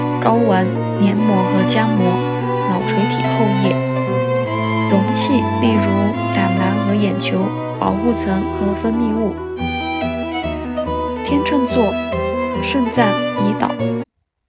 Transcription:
Already playing: cello B2, viola D4, violin D4 B4
0.12 viola F#4
0.23 violin D5
0.33 cello A#2, violin C#4 C#5, viola A#4
0.55 viola F#4
0.64 violin C5
0.75 violin D#4 A#4, viola A#4
0.96 viola F#4
1.06 violin G#4
1.16 cello B2, viola B3, violin D4 B4
1.38 viola D4
1.58 viola B3, violin D5
1.79 viola D4
1.99 viola B3, violin F#4 B4
2.21 viola D4
2.41 viola B3, violin G4 B4
2.61 viola D4
2.73 violin F#4
2.81 cello C3, viola A3, violin A4 F#5
3.03 viola B3
3.23 viola C4, violin E5
3.55 violin F#5
3.65 violin C5 E5
3.96 violin D5
4.06 cello B2, viola G3, violin C5
4.27 viola A3
4.48 cello A2, violin E4 C6
4.90 violin C4 A5
5.21 violin B5
5.31 cello G2, violin E4 A5
5.64 violin G5
5.74 viola B3, violin E5
6.15 cello A2, viola C4, violin F4 F5
6.57 violin F4 D5
6.89 violin E5
6.99 cello A#2, viola C#4, violin G4 C#5
7.41 cello B2, viola D#4, violin D#4 B4
7.74 violin A4
7.85 cello E2, viola E4, violin E4 G4
8.29 viola E4
8.51 viola F#4
8.72 viola E4
8.94 viola D4
9.16 viola E4
9.37 viola F#4
9.59 cello E2, viola B3, violin G4 G5
9.80 viola E4, violin B4
10.01 cello E2, viola B3, violin G4 E5
10.22 viola E4, violin B4
10.33 violin F#5
10.43 cello D#2, viola D#4, violin F#4 E5
10.65 viola B3, violin D#4
10.77 violin D#5
10.86 cello D#2, viola D#4, violin F#4 B4
11.06 viola B3, violin D#4
11.18 violin A4
11.28 cello E2, viola G3, violin G4 B4
11.49 viola B3, violin E4
11.70 cello E2, viola G3, violin G4 E5
11.91 viola B3, violin E4
12.12 cello E2, viola G3, violin G4 C5
12.33 viola B3, violin E4
12.54 cello E2, viola G3, violin G4 B4
12.75 viola B3, violin E4
12.86 violin A4
12.95 cello B2, viola D4, violin F#4 D5
13.17 viola B3, violin D4
13.37 cello B2, viola D4, violin F#4 B4
13.58 viola B3, violin D4
13.69 violin D5
13.79 cello A#2, viola A#3, violin F#4 C#5
14.00 viola C#4, violin A#4

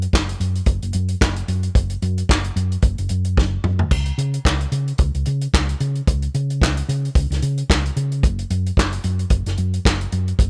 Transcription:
0.02 closed hi-hat
0.13 fingered electric bass F#1, kick, snare, clap
0.29 closed hi-hat
0.40 fingered electric bass F#2, closed hi-hat
0.55 closed hi-hat
0.66 fingered electric bass F#1, kick, closed hi-hat
0.82 fingered electric bass F#1, closed hi-hat
0.93 fingered electric bass F#2, closed hi-hat
1.08 closed hi-hat
1.21 fingered electric bass F#1, kick, snare, clap
1.36 closed hi-hat
1.48 fingered electric bass F#2, closed hi-hat
1.63 closed hi-hat
1.75 fingered electric bass F#1, kick, closed hi-hat
1.90 closed hi-hat
2.02 fingered electric bass F#2, closed hi-hat
2.18 closed hi-hat
2.29 fingered electric bass F#1, kick, snare, clap
2.44 closed hi-hat
2.56 fingered electric bass F#2, closed hi-hat
2.72 closed hi-hat
2.82 fingered electric bass F#1, kick, closed hi-hat
2.98 fingered electric bass F#1, closed hi-hat
3.09 fingered electric bass F#2, closed hi-hat
3.25 closed hi-hat
3.37 fingered electric bass F#1, kick, snare
3.64 fingered electric bass F#2, mid tom
3.79 floor tom
3.91 fingered electric bass C#2, kick, splash
4.06 closed hi-hat
4.18 fingered electric bass C#3, closed hi-hat
4.34 closed hi-hat
4.45 fingered electric bass C#2, kick, snare, clap
4.61 closed hi-hat
4.72 fingered electric bass C#3, closed hi-hat
4.88 closed hi-hat
4.98 fingered electric bass C#2, kick, closed hi-hat
5.15 fingered electric bass C#2, closed hi-hat
5.26 fingered electric bass C#3, closed hi-hat
5.41 closed hi-hat
5.54 fingered electric bass C#2, kick, snare, clap
5.69 closed hi-hat
5.80 fingered electric bass C#3, closed hi-hat
5.95 closed hi-hat
6.07 fingered electric bass C#2, kick, closed hi-hat
6.22 closed hi-hat
6.34 fingered electric bass C#3, closed hi-hat
6.50 closed hi-hat
6.61 fingered electric bass C#2, kick, snare, clap
6.77 closed hi-hat
6.89 fingered electric bass C#3, closed hi-hat
7.05 closed hi-hat
7.15 fingered electric bass C#2, kick, closed hi-hat
7.30 fingered electric bass C#2, snare, closed hi-hat
7.42 fingered electric bass C#3, closed hi-hat
7.58 closed hi-hat
7.70 fingered electric bass C#2, kick, snare, clap
7.86 closed hi-hat
7.96 fingered electric bass C#3, closed hi-hat
8.12 closed hi-hat
8.23 fingered electric bass F#1, kick, closed hi-hat
8.39 closed hi-hat
8.50 fingered electric bass F#2, closed hi-hat
8.66 closed hi-hat
8.77 fingered electric bass F#1, kick, snare, clap
8.92 closed hi-hat
9.04 fingered electric bass F#2, closed hi-hat
9.19 closed hi-hat
9.30 fingered electric bass F#1, kick, closed hi-hat
9.46 fingered electric bass F#1, snare, closed hi-hat
9.57 fingered electric bass F#2, closed hi-hat
9.74 closed hi-hat
9.85 fingered electric bass F#1, kick, snare, clap
10.01 closed hi-hat
10.12 fingered electric bass F#2, closed hi-hat
10.28 closed hi-hat
10.39 fingered electric bass F#1, kick, closed hi-hat

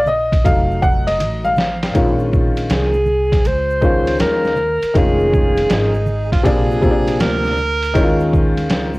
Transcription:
Already playing: upright bass A#1
0.06 upright piano D#5, low conga, shaker
0.32 kick, ride, shaker
0.44 upright bass F1, upright piano F#3 A3 D#4 F5, kick, ride, shaker
0.71 shaker
0.82 upright piano F#5, kick, shaker
1.07 upright piano D#5, ride, high conga, shaker
1.20 upright bass A1, hi-hat pedal, ride, low conga, shaker
1.45 upright piano F5, high conga, shaker
1.56 snare, low conga, shaker
1.83 snare, ride, shaker
1.94 upright bass A#1, upright piano D#3 G#3 C#4 F4, kick, ride, shaker
2.19 shaker
2.33 kick, shaker
2.56 ride, high conga, shaker
2.70 upright bass C2, alto saxophone G#4, snare, hi-hat pedal, ride, shaker
2.94 high conga, shaker
3.06 low conga, shaker
3.32 kick, snare, ride, shaker
3.44 upright bass C#2, alto saxophone C5, ride, shaker
3.70 shaker
3.81 upright piano D#3 G#3 C#4 F4, kick, shaker
4.06 ride, high conga, shaker
4.19 upright bass D#2, alto saxophone A#4, snare, hi-hat pedal, ride, shaker
4.44 snare, high conga, shaker
4.56 low conga, shaker
4.82 muted upright bass stroke, ride, shaker
4.94 upright bass F1, upright piano D#3 G#3 C#4 F4, alto saxophone G#4, kick, ride, shaker
5.20 shaker
5.33 kick, shaker
5.57 ride, high conga, shaker
5.70 upright bass G#1, tenor saxophone D#4, snare, hi-hat pedal, ride, shaker
5.94 high conga, shaker
6.06 low conga, shaker
6.32 tenor saxophone F4, kick, snare, ride, shaker
6.43 upright bass A#1, upright piano C3 F3 A#3 D4, tenor saxophone G#4, kick, ride, shaker
6.71 shaker
6.81 upright piano C3 F3 A#3 C4, kick, shaker
6.91 upright piano D4
7.07 ride, high conga, shaker
7.19 upright bass D2, tenor saxophone A#4, snare, hi-hat pedal, ride, shaker
7.45 snare, high conga, shaker
7.57 low conga, shaker
7.82 ride, shaker
7.94 upright bass D#2, upright piano D#3 G#3 C#4 E4, kick, ride, shaker
8.03 upright piano F4
8.20 shaker
8.33 kick, shaker
8.57 ride, high conga, shaker
8.70 upright bass C#2, snare, hi-hat pedal, ride, shaker
8.94 high conga, shaker

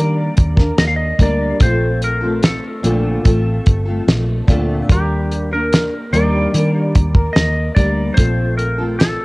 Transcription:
Already playing: fingered electric bass D#3, nylon-string guitar G3 A#3 D4 A#4, electric slide guitar D5
0.37 fingered electric bass D#2, kick, closed hi-hat
0.56 nylon-string guitar D4 A#4, kick, snare
0.61 nylon-string guitar A#3
0.78 fingered electric bass D#2, electric slide guitar D#5, snare, closed hi-hat
0.88 electric slide guitar F5
0.96 electric slide guitar D#5
1.19 fingered electric bass D2, nylon-string guitar G3 A#3 D4 A#4, electric slide guitar D5, kick, closed hi-hat
1.59 fingered electric bass A#1, nylon-string guitar A3 C4 F4, electric slide guitar C5, kick, closed hi-hat
1.63 nylon-string guitar A4
2.02 electric slide guitar A#4, closed hi-hat
2.21 nylon-string guitar A3 C4 F4 A4
2.43 electric slide guitar A4, snare, closed hi-hat
2.83 fingered electric bass A#1, nylon-string guitar A#2 D3 A3 C4 F4 A4, closed hi-hat
3.24 fingered electric bass A1, nylon-string guitar A3 C4 F4 A4, kick, closed hi-hat
3.66 fingered electric bass G1, kick, closed hi-hat
3.86 nylon-string guitar A3 C4 F4 A4
4.07 fingered electric bass A#1, snare, closed hi-hat
4.47 fingered electric bass D2, nylon-string guitar A#2 D3 A3 C4 F4 A4, kick, closed hi-hat
4.89 fingered electric bass D#2, nylon-string guitar G3 A#3 D4, electric slide guitar G4, kick, closed hi-hat
4.93 nylon-string guitar A#4
5.32 closed hi-hat
5.52 nylon-string guitar A#3 D4 A#4, electric slide guitar A#4
5.73 snare, closed hi-hat
6.12 fingered electric bass D#2, nylon-string guitar D#3 G3 A#3 D4 A#4, electric slide guitar D5, closed hi-hat
6.54 fingered electric bass D#3, nylon-string guitar G3 A#3 D4, closed hi-hat
6.58 nylon-string guitar A#4
6.95 fingered electric bass D#2, kick, closed hi-hat
7.15 nylon-string guitar A#3 A#4, kick
7.33 fingered electric bass D#2, electric slide guitar D#5, snare, closed hi-hat
7.75 fingered electric bass D2, nylon-string guitar G3 A#3 D4 A#4, electric slide guitar D5, kick, closed hi-hat
8.14 fingered electric bass A#1, nylon-string guitar A3 C4, electric slide guitar C5, kick, closed hi-hat
8.18 nylon-string guitar F4 A4
8.58 electric slide guitar A#4, closed hi-hat
8.78 nylon-string guitar A3 C4 F4 A4
8.99 electric slide guitar A4, snare, closed hi-hat

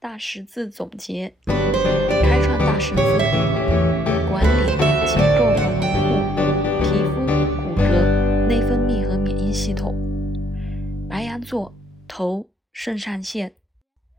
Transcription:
1.47 upright bass G1, steel-string acoustic guitar D3 F#3 B3 D4 G4 B4
1.74 steel-string acoustic guitar C5
1.85 steel-string acoustic guitar D3 F#3 B3 D4 G4
2.08 steel-string acoustic guitar B3 D4 G4 D5
2.20 upright bass D2, steel-string acoustic guitar D3 F#3 B3 D4 G4 B4
2.59 steel-string acoustic guitar D3 F#3 B3 D4 G4
2.94 upright bass A1, steel-string acoustic guitar C#3 E3 A3 C#4 G4 C#5
3.19 steel-string acoustic guitar E5
3.32 steel-string acoustic guitar C#3 E3 A3 C#4 G4
3.56 steel-string acoustic guitar A3 C#4 G4
3.68 upright bass E2, steel-string acoustic guitar C#3 E3 A3 C#4 G4
4.06 steel-string acoustic guitar C#3 E3 A3 C#4 G4
4.41 upright bass D2, steel-string acoustic guitar D3 A3 C4 F#4 A4 B4
4.68 steel-string acoustic guitar C5
4.79 steel-string acoustic guitar D3 A3 C4 F#4 A4 E5
5.01 steel-string acoustic guitar C4 F#4 A4
5.15 upright bass A1, steel-string acoustic guitar D3 A3 C4 F#4 A4
5.19 steel-string acoustic guitar D5
5.54 steel-string acoustic guitar D3 A3 C4 F#4 A4 F#5
5.82 steel-string acoustic guitar G5
5.93 upright bass G1, steel-string acoustic guitar D3 F#3 B3 D4 G4
6.37 steel-string acoustic guitar D3 F#3 B3 D4 G4
6.64 steel-string acoustic guitar B3 D4 G4
6.79 upright bass D2, steel-string acoustic guitar D3 F#3 B3 D4 G4
7.28 steel-string acoustic guitar D3 F#3 B3 D4 G4
7.77 upright bass G1, steel-string acoustic guitar G2 D3 B3 D4 G4

